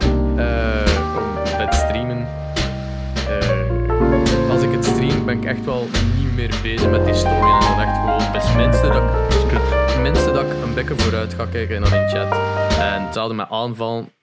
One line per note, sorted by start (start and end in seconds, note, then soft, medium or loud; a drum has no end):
0.00 0.84 C2 medium
0.00 0.55 C3 soft
0.00 0.55 D#3 soft
0.00 0.55 D4 soft
0.00 0.21 G4 soft
0.00 brush sweep soft
0.00 snare soft
0.05 0.56 A#3 soft
0.86 1.69 D#2 medium
0.86 snare soft
0.86 hi-hat pedal soft
0.96 1.20 G4 medium
1.18 1.45 A#4 medium
1.36 1.39 D5 medium
1.45 snare soft
1.53 1.68 G5 medium
1.68 1.74 F5 medium
1.68 brush sweep soft
1.68 snare soft
1.72 2.55 D2 medium
1.79 2.12 D#5 medium
2.56 3.39 C2 medium
2.56 snare soft
2.56 hi-hat pedal soft
3.16 snare soft
3.26 3.40 D5 medium
3.41 4.23 A#1 medium
3.41 brush sweep soft
3.41 snare soft
3.49 3.74 C#5 medium
3.70 3.98 F4 soft
3.90 4.08 A4 medium
4.00 4.79 C#3 medium
4.00 4.79 G3 medium
4.00 4.79 A#3 medium
4.00 4.50 F4 medium
4.12 4.26 C#5 medium
4.25 5.08 A1 medium
4.25 snare soft
4.25 hi-hat pedal medium
4.31 4.57 C5 medium
4.52 4.70 F4 medium
4.83 5.91 G#3 soft
4.83 snare soft
4.87 5.91 C3 medium
4.87 5.91 A#3 soft
4.87 5.91 F#4 medium
5.09 5.64 G#1 medium
5.09 brush sweep soft
5.09 snare soft
5.70 muted upright bass stroke soft
5.94 6.76 F#1 medium
5.94 snare soft
5.94 hi-hat pedal soft
6.51 snare soft
6.77 7.60 F1 medium
6.77 7.31 D#3 soft
6.77 7.30 G3 soft
6.77 7.31 G#3 medium
6.77 7.31 F4 medium
6.77 brush sweep soft
6.77 snare soft
6.85 7.10 C5 medium
7.06 7.34 D#5 medium
7.26 7.29 G5 medium
7.42 7.57 C6 medium
7.53 7.62 A#5 medium
7.61 8.43 G#1 medium
7.61 snare soft
7.61 hi-hat pedal soft
7.66 7.92 G#5 medium
7.87 8.17 G5 medium
8.08 8.26 F5 medium
8.19 snare soft
8.34 8.46 D#5 medium
8.44 9.27 A#1 medium
8.44 brush sweep soft
8.44 snare soft
8.55 8.79 D5 medium
8.73 9.02 C5 medium
8.91 9.10 A#4 medium
9.14 9.28 A4 medium
9.29 10.11 C2 medium
9.29 snare soft
9.29 hi-hat pedal soft
9.34 9.60 G#4 medium
9.56 9.86 A#4 medium
9.72 9.93 D5 medium
9.88 snare soft
9.97 10.12 B4 medium
10.13 10.96 D2 medium
10.13 10.67 D3 soft
10.13 10.66 G#3 soft
10.13 10.67 C4 soft
10.13 10.67 F4 soft
10.13 brush sweep soft
10.13 snare soft
10.18 10.52 C5 medium
10.98 11.82 F2 medium
10.98 snare medium
10.98 hi-hat pedal soft
11.84 12.68 G2 medium
11.84 brush sweep soft
11.84 snare soft
11.92 12.18 D#5 medium
12.12 12.42 G4 soft
12.32 12.51 A#4 medium
12.57 12.70 D#5 medium
12.70 13.15 D#2 medium
12.70 snare soft
12.70 hi-hat pedal soft
12.78 13.11 F5 medium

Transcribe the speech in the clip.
eh, om bij het streamen... eh, als ik het stream, ben ik echt wel niet meer bezig met die story. En is dat echt gewoon het minste dat, ik, minste dat ik een bekken vooruit ga kijken en dat in chat. En hetzelfde met aanvallen.